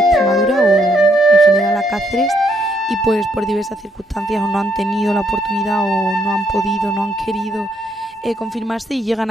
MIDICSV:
0, 0, Header, 1, 3, 480
1, 0, Start_track
1, 0, Tempo, 644468
1, 841, Time_signature, 2, 2, 24, 8
1, 1329, Tempo, 692841
1, 1809, Tempo, 768246
1, 2289, Tempo, 879765
1, 2769, Tempo, 918836
1, 4209, Tempo, 943396
1, 5411, End_track
2, 0, Start_track
2, 0, Title_t, "Dizi"
2, 0, Program_c, 0, 73
2, 0, Note_on_c, 0, 77, 82
2, 126, Note_on_c, 0, 72, 66
2, 137, Note_off_c, 0, 77, 0
2, 348, Note_on_c, 0, 74, 71
2, 359, Note_off_c, 0, 72, 0
2, 576, Note_on_c, 0, 77, 80
2, 587, Note_off_c, 0, 74, 0
2, 702, Note_on_c, 0, 74, 73
2, 713, Note_off_c, 0, 77, 0
2, 820, Note_off_c, 0, 74, 0
2, 824, Note_on_c, 0, 74, 73
2, 1180, Note_on_c, 0, 77, 72
2, 1191, Note_off_c, 0, 74, 0
2, 1306, Note_off_c, 0, 77, 0
2, 1310, Note_on_c, 0, 77, 80
2, 1675, Note_on_c, 0, 79, 74
2, 1685, Note_off_c, 0, 77, 0
2, 1811, Note_on_c, 0, 81, 76
2, 1821, Note_off_c, 0, 79, 0
2, 2522, Note_off_c, 0, 81, 0
2, 2772, Note_on_c, 0, 81, 67
2, 5073, Note_off_c, 0, 81, 0
2, 5411, End_track
3, 0, Start_track
3, 0, Title_t, "Hammered dulcimer"
3, 0, Program_c, 1, 15
3, 0, Note_on_c, 1, 60, 61
3, 0, Note_on_c, 1, 62, 48
3, 0, Note_on_c, 1, 65, 61
3, 0, Note_on_c, 1, 67, 65
3, 160, Note_off_c, 1, 67, 0
3, 208, Note_off_c, 1, 60, 0
3, 683, Note_off_c, 1, 65, 0
3, 1202, Note_off_c, 1, 62, 0
3, 5411, End_track
0, 0, End_of_file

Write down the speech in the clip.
Extremadura o en general a Cáceres y pues por diversas circunstancias o no han tenido la oportunidad o no han podido, no han querido eh, confirmarse y llegan